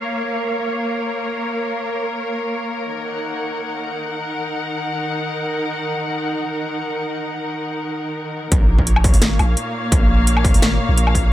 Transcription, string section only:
Already playing: A#3 A#4 C#5 F5
2.90 D#3
3.01 D#4 F#5
8.51 A#2
8.56 A#3
8.74 C#5
9.12 F5

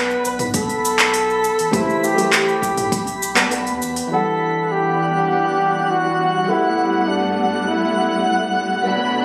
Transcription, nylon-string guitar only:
Already playing: B3 B4 D5 A5
1.71 A3 E4 G4 B4 C5
2.14 A3 E4 G4
2.21 C5
3.35 B3 B4 D5 A5
3.50 B3 B4 D5 A5
4.07 E3 G3 E4
4.12 D5 F#5
6.44 G3 G4 A4
6.49 B4 F#5
8.82 B3 B4 D5
8.88 A5

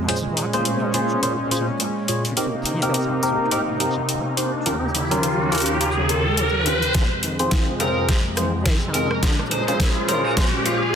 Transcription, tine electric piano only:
0.08 A#2 C#4 F4 G#4 C5
0.54 A#2 C#4 F4 G#4 C5
0.94 A#2 C#4 F4 G#4 C5
1.23 A#2 C#4 F4 G#4 C5
1.51 A#2 C#4 F4 G#4 C5
2.09 A#2 C#4 F4 G#4 C#5
2.37 C4 D#4 G4 A#4
2.82 C4 D#4 G4 A#4
3.23 C4 D#4 G4 A#4
3.52 C4 D#4 G4 A#4
3.80 C4 D#4 G4 A#4
4.37 C4 D#4 G4 C5
4.66 D#3 C#4 F4 G4 A#4
5.11 D#3 C#4 F4 G4 A#4
5.51 D#3 C#4 F4 G4 A#4
5.80 D#3 C#4 F4 G4 A#4
6.09 D#3 C#4 F4 G4 A#4
6.66 D#3 C#4 F4 G4 C5
6.95 C4 F4 G#4 C5
7.39 C4 F4 G#4 C5
7.80 C4 F4 G#4 C5
8.09 C4 F4 G#4 C5
8.37 C4 F4 G#4 C5
8.95 C4 F4 G#4 D#5
9.23 C#4 F4 G#4 C5
9.68 C#4 F4 G#4 C5
10.09 C#4 F4 G#4 C5
10.38 C#4 F4 G#4 C5
10.66 C#4 F4 G#4 C5

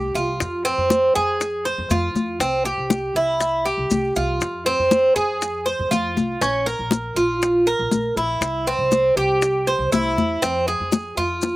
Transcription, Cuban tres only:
Already playing: G4
0.15 F4
0.65 C4
1.15 G#4
1.65 C5
1.91 F4
2.41 C4
2.65 G4
3.16 E4
3.65 G4
4.16 F4
4.66 C4
5.16 G#4
5.66 C5
5.91 F4
6.41 C#4
6.66 A#4
7.16 F4
7.67 A#4
8.17 E4
8.67 C4
9.17 G4
9.67 C5
9.92 E4
10.42 C4
10.68 G#4
11.17 F4

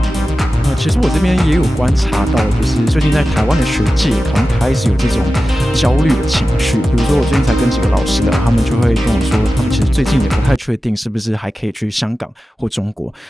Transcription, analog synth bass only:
Already playing: A#1
0.28 C2
0.64 C2
1.14 C2
1.52 C2
1.77 A#1
2.27 C2
2.63 C2
3.12 C2
3.51 C2
3.75 A#1
4.25 C2
4.61 C2
5.10 C2
5.49 C2
5.74 A#1
6.23 C2
6.59 C2
7.09 C2
7.47 C2
7.72 A#1
8.22 C2
8.58 C2
9.07 C2
9.46 C2
9.71 A#1
10.20 C2
10.31 G1

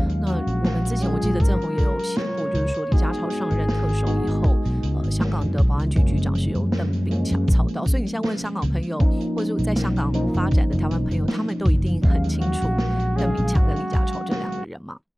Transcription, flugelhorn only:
0.28 F#4
1.03 G#4
1.42 A#4
2.17 C#5
2.93 G#4
12.41 F#4
13.16 G#4
13.55 F#4
14.30 F#4

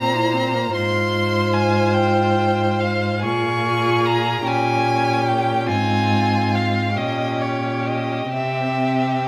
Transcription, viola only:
Already playing: C4
0.14 E4
0.34 C4
0.55 A#3
0.75 F4
3.24 F4
4.42 C#4
5.66 C4
6.97 C#4
8.31 C4

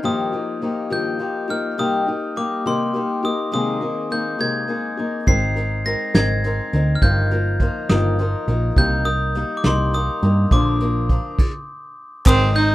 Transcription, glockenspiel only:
0.05 D#6
0.93 G6
1.50 F6
1.79 D#6
2.37 D6
2.67 C6
3.25 D#6
3.54 D#6
4.12 G6
4.41 G#6
5.28 C7
5.86 A#6
6.15 G#6
6.95 F6
7.03 G6
7.90 D#6
8.78 G6
9.05 D#6
9.57 D6
9.66 C6
9.94 D#6
10.52 D6
12.27 D#6
12.56 G6

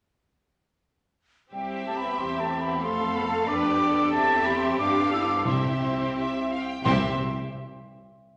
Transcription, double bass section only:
1.52 C2
2.17 E2
2.81 F2
3.48 F2
4.12 E2
4.77 G2
5.46 C2
6.85 C2

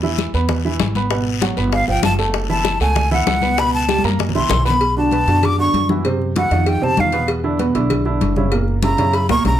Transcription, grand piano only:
0.03 E3 E4 E5
0.34 B3 B4 B5
0.65 E3 E4 E5
0.96 B3 B4 B5
1.10 B2 B3 B4
1.41 F#3 F#4 F#5
1.57 B3 B4 B5
1.88 F3 F4 F5
2.19 A3 A4 A5
2.49 E3 E4 E5
2.81 A3 A4 F#5
3.11 E3 E4 E5
3.42 B3 B4 B5
3.58 B2 B3 B4
3.88 G3 G4 G5
4.04 A#3 A#4 A#5
4.35 E3 E4 E5
4.65 B3 B4 B5
4.97 D3 D4 F#4
5.12 B2 B3 B4
5.28 D3 D4 F#4
5.59 D3 D4 F#4
5.89 E3 E4 F#4
6.05 C3 C4 C5
6.36 E3 E4 F#4
6.51 D#3 D#4 F4
6.82 C3 C4 C5
6.98 D#3 D#4 F4
7.13 B2 B3 B4
7.44 D3 D4 E4
7.59 B2 B3 B4
7.74 D3 D4 E4
8.05 D3 D4 E4
8.37 C#3 C#4 E4
8.52 A#2 A#3 A#4
8.83 C#3 C#4 E4
8.99 C#3 C#4 E4
9.30 A#2 A#3 A#4
9.45 C#3 C#4 E4

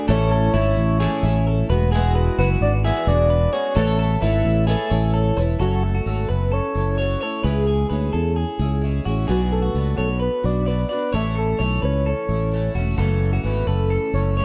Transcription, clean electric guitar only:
0.08 A4
0.31 A4
0.54 E4
1.00 G#4
1.47 A4
1.70 B4
1.92 G#4
2.15 B4
2.39 F#4
2.84 G#4
3.30 B4
3.53 G#4
3.76 A4
3.99 A4
4.22 E4
4.67 G#4
5.14 A4
5.37 B4
5.59 A4
5.95 F#4
6.29 B4
6.52 A4
6.98 C#5
7.21 C#5
7.44 B4
7.67 G#4
7.90 B4
8.13 A4
8.36 G#4
9.05 F#4
9.28 G#4
9.62 F#4
9.97 C#5
10.20 B4
10.66 D5
10.89 D5
11.13 C#5
11.35 A4
11.59 C#5
11.82 B4
12.06 A4
12.75 F#4
12.98 A4
13.33 F#4
13.67 B4
13.90 A4
14.37 C#5

